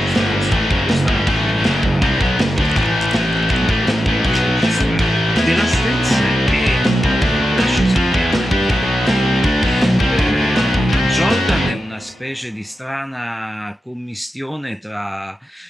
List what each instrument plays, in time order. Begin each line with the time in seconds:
Already playing: picked electric bass F#1, distorted electric guitar F#2 C#3 F#3
0.15 picked electric bass G1, distorted electric guitar G2 D3 G3, snare, crash
0.51 picked electric bass A1, distorted electric guitar A2 E3 A3, kick, crash
0.70 picked electric bass F#1, distorted electric guitar F#2 C#3 F#3, kick
0.89 picked electric bass F#1, distorted electric guitar F#2 C#3, snare, crash
1.08 picked electric bass G1, distorted electric guitar G2 D3 G3, kick
1.27 picked electric bass A1, distorted electric guitar A2 E3 A3, kick, crash
1.64 picked electric bass F#1, distorted electric guitar F#2 C#3 F#3, snare, crash
1.83 picked electric bass F#1, distorted electric guitar F#2 C#3, kick
2.01 picked electric bass C2, distorted electric guitar C3 G3 C4, kick, crash
2.20 picked electric bass B1, distorted electric guitar B2 F#3 B3, kick
2.38 picked electric bass F#1, distorted electric guitar F#2 C#3, snare, crash
2.58 picked electric bass D2, distorted electric guitar D3 A3 D4, kick
2.76 picked electric bass A1, distorted electric guitar A2 E3 A3, kick, crash
3.13 picked electric bass A1, distorted electric guitar A2 E3 A3, snare, crash
3.50 picked electric bass B1, distorted electric guitar B2 F#3 B3, kick, crash
3.69 picked electric bass A1, distorted electric guitar A2 E3 A3, kick
3.87 picked electric bass A1, distorted electric guitar A2 E3, snare, crash
4.06 picked electric bass A1, distorted electric guitar A2 E3 A3, kick
4.24 picked electric bass B1, distorted electric guitar B2 F#3, kick, crash
4.28 distorted electric guitar B3
4.61 picked electric bass A1, distorted electric guitar A2 E3 A3, snare, crash
4.80 picked electric bass A1, distorted electric guitar A2 E3, kick
4.99 picked electric bass A1, distorted electric guitar A2 E3 A3, kick, crash
5.36 picked electric bass E2, distorted electric guitar E3 B3 E4, snare, crash
5.56 snare
5.73 picked electric bass B1, distorted electric guitar B2 F#3 B3, kick, splash, crash
6.10 picked electric bass C2, distorted electric guitar C3 G3 C4, snare, crash
6.48 picked electric bass D2, distorted electric guitar D3 A3 D4, kick, crash
6.66 picked electric bass B1, distorted electric guitar B2 F#3 B3, kick
6.84 picked electric bass B1, distorted electric guitar B2 F#3, snare, crash
7.03 picked electric bass C2, distorted electric guitar C3 G3 C4, kick
7.21 picked electric bass D2, distorted electric guitar D3 A3 D4, kick, crash
7.58 picked electric bass B1, distorted electric guitar B2 F#3 B3, snare, crash
7.77 picked electric bass B1, distorted electric guitar B2 F#3, kick
7.95 picked electric bass F2, distorted electric guitar F3 C4 F4, kick, crash
8.14 picked electric bass E2, distorted electric guitar E3 B3 E4, kick
8.32 picked electric bass B1, distorted electric guitar B2 F#3, snare, crash
8.51 picked electric bass G2, distorted electric guitar G3 D4 G4, kick
8.69 picked electric bass B1, distorted electric guitar B2 F#3 B3, kick, crash
9.06 picked electric bass C2, distorted electric guitar C3 G3 C4, snare, crash
9.43 picked electric bass D2, distorted electric guitar D3 A3 D4, kick, crash
9.63 picked electric bass B1, distorted electric guitar B2 F#3 B3, kick
9.81 picked electric bass B1, distorted electric guitar B2 F#3, snare, crash
9.99 picked electric bass C2, distorted electric guitar C3 G3 C4, kick
10.18 picked electric bass D2, distorted electric guitar D3 A3 D4, kick, crash
10.55 picked electric bass B1, distorted electric guitar B2 F#3 B3, snare, crash
10.74 picked electric bass B1, distorted electric guitar B2 F#3, kick
10.91 picked electric bass C2, distorted electric guitar C3 G3 C4, kick, crash
11.29 picked electric bass F#2, distorted electric guitar F#3 C#4 F#4, snare, crash
11.48 picked electric bass F#1, distorted electric guitar F#2 C#3 F#3, kick, crash